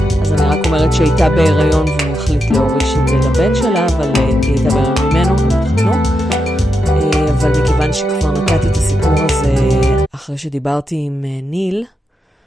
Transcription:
Already playing: hollow-body jazz guitar G3 B4 F#5, string machine G3 B4 F#5, harp F#4 B4 D5
0.10 fretless electric bass G1, kick, open hi-hat, shaker
0.25 open hi-hat
0.34 fretless electric bass D2, hollow-body jazz guitar G3 B4, harp F#4, flugelhorn A4, shaker
0.40 hollow-body jazz guitar F#5
0.52 claves, shaker
0.64 harp G4, flugelhorn A4, finger snap, kick, open hi-hat, shaker
0.79 fretless electric bass B1, open hi-hat, shaker
0.91 harp B4, shaker
1.06 open hi-hat, shaker
1.18 flugelhorn B4, kick, open hi-hat, claves, shaker
1.33 harp D5
1.45 fretless electric bass G2, harp B5, shaker
1.58 fretless electric bass D2, hollow-body jazz guitar G3 G4 B4 A5, harp D5, shaker
1.72 harp F#4, kick, open hi-hat, shaker
1.87 harp D5, open hi-hat, claves
1.99 finger snap, shaker
2.14 fretless electric bass B1, harp G5, shaker
2.26 fretless electric bass A1, string machine A3 C4 G4, kick, open hi-hat, shaker
2.41 open hi-hat, claves
2.50 fretless electric bass G1, hollow-body jazz guitar A3 G4 B5, harp G4, flugelhorn A4, shaker
2.56 hollow-body jazz guitar C4
2.69 shaker
2.80 harp A4, flugelhorn A4, finger snap, kick, open hi-hat, shaker
2.95 fretless electric bass C2, open hi-hat
3.07 harp B4, flugelhorn C5, claves, shaker
3.22 open hi-hat, shaker
3.34 flugelhorn B4, kick, open hi-hat, shaker
3.49 harp C5
3.61 flugelhorn A4, shaker
3.76 harp B4, claves, shaker
3.88 flugelhorn E4, kick, open hi-hat, shaker
4.03 harp A4, open hi-hat
4.14 fretless electric bass A1, hollow-body jazz guitar A3 C4 G4 B5, finger snap, shaker
4.30 fretless electric bass A1, harp G4, shaker
4.43 fretless electric bass A1, string machine F#5, kick, open hi-hat, claves, shaker
4.57 open hi-hat
4.67 fretless electric bass G1, hollow-body jazz guitar A3 G4 B5, harp G4, flugelhorn G4, shaker
4.72 hollow-body jazz guitar C4
4.85 shaker
4.96 harp A4, flugelhorn A4, finger snap, kick, open hi-hat, shaker
5.11 fretless electric bass C2, open hi-hat, claves
5.24 flugelhorn G4, harp B4, shaker
5.38 open hi-hat, shaker
5.50 flugelhorn E4, kick, open hi-hat, shaker
5.65 harp C5
5.77 fretless electric bass A2, flugelhorn A4, claves, shaker
5.92 fretless electric bass E2, harp B4, shaker
6.05 kick, open hi-hat, shaker
6.19 harp A4, open hi-hat
6.30 hollow-body jazz guitar G3 G4 B4 F#5, finger snap, shaker
6.46 harp G4, claves, shaker
6.59 fretless electric bass G1, string machine G3 B4, kick, open hi-hat, shaker
6.73 open hi-hat
6.83 fretless electric bass D2, hollow-body jazz guitar G3 B4, harp F#4, flugelhorn G4, shaker
6.88 hollow-body jazz guitar F#5
7.01 shaker
7.13 harp G4, flugelhorn G4, finger snap, kick, open hi-hat, claves, shaker
7.27 fretless electric bass B1, open hi-hat
7.40 harp B4, flugelhorn B4, shaker
7.54 open hi-hat, shaker
7.67 flugelhorn A4, kick, open hi-hat, shaker
7.81 harp D5, claves
7.88 flugelhorn A4
7.94 flugelhorn G4, shaker
8.08 harp B4, shaker
8.15 flugelhorn G4
8.21 flugelhorn F#4, kick, open hi-hat, shaker
8.35 harp G4, open hi-hat
8.46 fretless electric bass G1, hollow-body jazz guitar G3 B4 F#5, finger snap, claves, shaker
8.62 fretless electric bass G1, harp F#4, shaker
8.75 fretless electric bass G1, kick, open hi-hat, shaker
8.90 open hi-hat, shaker
8.99 fretless electric bass D2, hollow-body jazz guitar G3 B4, harp F#4, flugelhorn A4, shaker
9.05 hollow-body jazz guitar F#5
9.17 open hi-hat, claves, shaker
9.29 harp G4, flugelhorn A4, finger snap, kick, open hi-hat, shaker
9.44 fretless electric bass B1, open hi-hat, shaker
9.56 flugelhorn G4, harp B4, shaker
9.70 open hi-hat, shaker
9.83 kick, open hi-hat, claves, shaker
9.97 fretless electric bass D2, harp D5, shaker

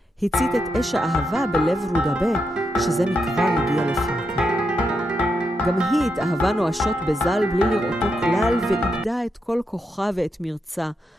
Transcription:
0.34 kora F3, calabash thump, calabash click
0.54 kora G4
0.74 kora F4, calabash thump
0.94 kora C4, calabash click
1.15 kora C5, calabash thump, calabash click
1.24 calabash click
1.35 kora F4
1.55 kora G#4, calabash thump, calabash click
1.95 kora C4, calabash thump, calabash click
2.15 kora C5, calabash click
2.25 calabash click
2.35 kora F4, calabash thump, calabash click
2.56 kora G4
2.75 kora A#2, calabash thump, calabash click
3.06 kora D5
3.16 kora D#5, calabash thump, calabash click
3.27 kora F5
3.36 kora F3 G#4, calabash click
3.47 kora A#4
3.57 kora C5, calabash thump, calabash click
3.67 kora D5, calabash click
3.78 kora A#3 C5
3.88 kora D5
3.97 kora C5, calabash thump, calabash click
4.08 kora A#4
4.18 kora C5
4.29 kora A#4
4.38 kora F3 G#4, calabash thump, calabash click
4.49 kora G4
4.58 kora G#4, calabash click
4.68 kora G4, calabash click
4.78 kora A#3 F4, calabash thump, calabash click
4.89 kora D#4
4.99 kora F4
5.09 kora G4
5.19 kora F3, calabash thump, calabash click
5.40 kora G4
5.60 kora F4, calabash thump, calabash click
5.80 kora C4, calabash click
6.00 kora C5, calabash thump
6.10 calabash click
6.21 kora F4
6.40 kora G#4, calabash thump, calabash click
6.80 kora C4 C5, calabash thump, calabash click
7.01 kora C5, calabash click
7.11 calabash click
7.21 kora F4, calabash thump, calabash click
7.42 kora G4
7.61 kora A#2, calabash thump, calabash click
7.71 kora D#5, calabash click
7.82 kora F5
7.92 kora C5
8.02 kora D5, calabash thump, calabash click
8.12 kora D#5, calabash click
8.22 kora F3 F5, calabash click
8.32 kora C5
8.42 kora D5, calabash thump, calabash click
8.52 kora F5, calabash click
8.62 kora A#3 D#5
8.73 kora F5, calabash click
8.83 kora D#5, calabash thump, calabash click
8.93 kora D5

